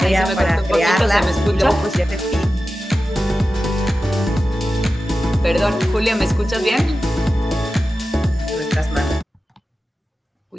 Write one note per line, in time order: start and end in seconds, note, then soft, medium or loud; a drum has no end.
0.00 3.21 A3 medium
0.00 3.21 E5 medium
0.00 1.14 B5 medium
0.00 4.36 A6 medium
0.00 kick loud
0.00 snare loud
0.00 clap loud
0.00 closed hi-hat medium
0.00 shaker soft
0.15 closed hi-hat soft
0.15 shaker soft
0.25 3.21 D4 medium
0.25 closed hi-hat medium
0.25 open hi-hat loud
0.25 ride medium
0.25 shaker medium
0.39 0.47 D2 loud
0.39 0.50 D3 medium
0.39 0.50 E4 medium
0.39 0.50 F#4 medium
0.39 0.50 G#4 medium
0.39 0.50 C#5 loud
0.39 closed hi-hat medium
0.39 shaker soft
0.50 kick loud
0.50 closed hi-hat medium
0.50 shaker soft
0.63 snare soft
0.63 shaker soft
0.74 0.83 A4 medium
0.74 closed hi-hat medium
0.74 open hi-hat loud
0.74 ride medium
0.74 shaker medium
0.88 0.94 A4 medium
0.88 closed hi-hat medium
0.88 shaker soft
0.98 kick loud
0.98 snare loud
0.98 clap loud
0.98 closed hi-hat medium
0.98 shaker soft
1.13 shaker soft
1.22 1.33 D2 loud
1.22 1.33 D3 medium
1.22 1.33 E4 medium
1.22 1.33 F#4 medium
1.22 1.33 G#4 medium
1.22 1.33 C#5 medium
1.22 closed hi-hat medium
1.22 open hi-hat loud
1.22 ride medium
1.22 shaker medium
1.36 1.69 D2 loud
1.36 1.68 D3 loud
1.36 1.68 E4 medium
1.36 1.68 F#4 medium
1.36 1.68 G#4 medium
1.36 1.68 C#5 loud
1.36 snare soft
1.36 closed hi-hat medium
1.36 shaker soft
1.46 kick loud
1.46 closed hi-hat medium
1.46 shaker soft
1.61 shaker soft
1.70 1.82 D2 loud
1.70 1.85 D3 medium
1.70 1.85 E4 medium
1.70 1.85 F#4 medium
1.70 1.85 G#4 medium
1.70 1.85 D5 loud
1.70 snare loud
1.70 closed hi-hat medium
1.70 open hi-hat loud
1.70 ride medium
1.70 shaker medium
1.85 closed hi-hat medium
1.85 shaker soft
1.94 kick loud
1.94 snare medium
1.94 clap loud
1.94 closed hi-hat medium
1.94 shaker soft
2.09 snare loud
2.09 closed hi-hat soft
2.09 closed hi-hat medium
2.09 shaker soft
2.19 2.39 A4 medium
2.19 snare loud
2.19 closed hi-hat medium
2.19 open hi-hat loud
2.19 ride medium
2.19 shaker medium
2.33 2.40 D2 loud
2.33 2.42 E4 medium
2.33 2.42 F#4 medium
2.33 2.42 G#4 medium
2.33 2.42 C#5 loud
2.33 snare soft
2.33 closed hi-hat medium
2.33 shaker soft
2.43 4.37 G3 medium
2.43 kick loud
2.43 closed hi-hat medium
2.43 shaker soft
2.57 closed hi-hat soft
2.57 shaker soft
2.65 4.37 D5 medium
2.65 closed hi-hat medium
2.65 open hi-hat loud
2.65 ride medium
2.65 shaker medium
2.81 snare soft
2.81 closed hi-hat medium
2.81 shaker soft
2.91 3.01 A4 medium
2.91 kick loud
2.91 snare loud
2.91 clap loud
2.91 closed hi-hat medium
2.91 shaker soft
3.06 3.12 A4 medium
3.06 closed hi-hat soft
3.06 shaker soft
3.16 3.27 G1 loud
3.16 3.26 G3 medium
3.16 3.26 F#4 medium
3.16 3.26 G4 medium
3.16 3.26 A4 medium
3.16 3.26 B4 medium
3.16 snare loud
3.16 closed hi-hat medium
3.16 open hi-hat loud
3.16 ride medium
3.16 shaker medium
3.30 3.62 G1 loud
3.30 3.62 G3 loud
3.30 3.62 F#4 medium
3.30 3.62 G4 medium
3.30 3.62 A4 medium
3.30 3.62 B4 loud
3.30 closed hi-hat medium
3.30 shaker soft
3.40 kick loud
3.40 snare soft
3.40 closed hi-hat medium
3.40 shaker soft
3.54 snare loud
3.54 closed hi-hat medium
3.54 shaker soft
3.64 4.00 G1 loud
3.64 3.99 G3 loud
3.64 3.99 F#4 medium
3.64 3.99 G4 medium
3.64 3.99 A4 medium
3.64 3.99 B4 loud
3.64 open hi-hat loud
3.64 ride medium
3.64 shaker medium
3.78 closed hi-hat medium
3.78 shaker soft
3.88 kick loud
3.88 snare loud
3.88 clap loud
3.88 closed hi-hat medium
3.88 shaker soft
4.02 4.24 G2 loud
4.02 4.21 G3 loud
4.02 4.21 F#4 medium
4.02 4.21 G4 medium
4.02 4.21 A4 medium
4.02 4.21 D5 loud
4.02 snare loud
4.02 closed hi-hat soft
4.02 closed hi-hat medium
4.02 shaker soft
4.12 4.22 E4 medium
4.12 snare loud
4.12 closed hi-hat medium
4.12 open hi-hat loud
4.12 ride medium
4.12 shaker medium
4.27 5.07 A1 loud
4.27 5.07 A2 medium
4.27 5.07 C#4 medium
4.27 4.33 E4 medium
4.27 5.07 G#4 medium
4.27 5.07 A4 medium
4.27 5.07 B4 medium
4.27 closed hi-hat medium
4.27 shaker soft
4.37 9.23 A3 medium
4.37 9.23 A6 medium
4.37 kick loud
4.37 closed hi-hat medium
4.37 closed hi-hat loud
4.37 shaker soft
4.49 8.88 B5 medium
4.49 snare soft
4.49 shaker soft
4.61 4.70 A4 medium
4.61 9.23 E5 medium
4.61 closed hi-hat medium
4.61 open hi-hat loud
4.61 ride medium
4.61 shaker medium
4.75 4.82 A4 medium
4.75 closed hi-hat medium
4.75 shaker soft
4.84 kick loud
4.84 snare loud
4.84 clap loud
4.84 closed hi-hat medium
4.84 closed hi-hat loud
4.84 shaker soft
5.00 shaker soft
5.09 5.21 A1 loud
5.09 5.20 A2 medium
5.09 5.20 C#4 medium
5.09 5.20 G#4 medium
5.09 5.20 A4 medium
5.09 5.20 B4 medium
5.09 closed hi-hat medium
5.09 open hi-hat loud
5.09 ride medium
5.09 shaker medium
5.23 5.56 A1 loud
5.23 5.55 A2 medium
5.23 5.55 C#4 medium
5.23 5.55 G#4 medium
5.23 5.55 A4 medium
5.23 5.55 B4 loud
5.23 snare soft
5.23 closed hi-hat medium
5.23 shaker soft
5.33 kick loud
5.33 closed hi-hat medium
5.33 shaker soft
5.48 shaker soft
5.58 5.69 A1 medium
5.58 5.72 A2 medium
5.58 5.72 C#4 medium
5.58 5.72 G#4 medium
5.58 5.72 A4 medium
5.58 5.72 C#5 medium
5.58 closed hi-hat medium
5.58 open hi-hat loud
5.58 ride medium
5.58 shaker medium
5.72 5.90 F#4 loud
5.72 closed hi-hat medium
5.72 shaker soft
5.82 kick loud
5.82 snare loud
5.82 clap loud
5.82 closed hi-hat medium
5.82 shaker soft
5.96 closed hi-hat soft
5.96 shaker soft
6.06 snare medium
6.06 closed hi-hat medium
6.06 open hi-hat loud
6.06 ride medium
6.06 shaker medium
6.20 6.28 A1 medium
6.20 6.30 A2 medium
6.20 6.30 C#4 medium
6.20 6.30 G#4 medium
6.20 6.30 A4 medium
6.20 6.30 B4 loud
6.20 snare medium
6.20 closed hi-hat medium
6.20 shaker soft
6.30 kick loud
6.30 closed hi-hat medium
6.30 shaker soft
6.45 shaker soft
6.54 6.93 F#4 loud
6.54 closed hi-hat medium
6.54 open hi-hat loud
6.54 ride medium
6.54 shaker medium
6.69 closed hi-hat medium
6.69 shaker soft
6.78 kick loud
6.78 snare loud
6.78 clap loud
6.78 closed hi-hat medium
6.78 shaker soft
6.93 shaker soft
7.02 7.14 A1 loud
7.02 7.14 A2 medium
7.02 7.14 C#4 medium
7.02 7.14 G#4 medium
7.02 7.14 A4 medium
7.02 7.14 B4 medium
7.02 snare loud
7.02 closed hi-hat medium
7.02 open hi-hat loud
7.02 ride medium
7.02 shaker medium
7.17 7.49 A1 loud
7.17 7.49 A2 loud
7.17 7.49 C#4 medium
7.17 7.49 G#4 medium
7.17 7.49 A4 medium
7.17 7.49 B4 loud
7.17 snare medium
7.17 closed hi-hat medium
7.17 shaker soft
7.27 kick loud
7.27 closed hi-hat medium
7.27 shaker soft
7.42 shaker soft
7.51 7.62 A1 loud
7.51 7.65 A2 medium
7.51 7.65 C#4 medium
7.51 7.65 G#4 medium
7.51 7.65 A4 medium
7.51 7.65 C#5 medium
7.51 closed hi-hat medium
7.51 open hi-hat loud
7.51 ride medium
7.51 shaker medium
7.65 snare medium
7.65 closed hi-hat medium
7.65 shaker soft
7.75 kick loud
7.75 snare loud
7.75 clap loud
7.75 closed hi-hat medium
7.75 shaker soft
7.89 closed hi-hat soft
7.89 shaker soft
8.00 9.23 D4 loud
8.00 snare soft
8.00 closed hi-hat medium
8.00 open hi-hat loud
8.00 ride medium
8.00 shaker medium
8.14 8.22 D2 loud
8.14 8.24 D3 medium
8.14 8.24 E4 medium
8.14 8.24 F#4 medium
8.14 8.24 G#4 medium
8.14 8.24 C#5 loud
8.14 closed hi-hat medium
8.14 shaker soft
8.24 kick loud
8.24 closed hi-hat medium
8.24 shaker soft
8.38 snare soft
8.38 shaker soft
8.48 8.57 A4 medium
8.48 closed hi-hat medium
8.48 open hi-hat loud
8.48 ride medium
8.48 shaker medium
8.62 8.69 A4 medium
8.62 closed hi-hat medium
8.62 shaker soft
8.72 kick loud
8.72 snare loud
8.72 clap loud
8.72 closed hi-hat medium
8.72 closed hi-hat loud
8.72 shaker soft
8.87 shaker soft
8.96 9.08 D2 loud
8.96 9.07 D3 medium
8.96 9.07 E4 medium
8.96 9.07 F#4 medium
8.96 9.07 G#4 medium
8.96 9.07 C#5 medium
8.96 closed hi-hat medium
8.96 open hi-hat loud
8.96 ride medium
8.96 shaker medium
9.10 9.23 D2 loud
9.10 9.23 D3 medium
9.10 9.23 E4 medium
9.10 9.23 F#4 medium
9.10 9.23 G#4 medium
9.10 9.23 C#5 loud
9.10 snare medium
9.10 closed hi-hat medium
9.10 shaker soft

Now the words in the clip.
Ahí se me para un poquito, ¿se me escucha? pues ya este fin. Perdón, Julia, ¿me escuchas bien? Nuestras manos.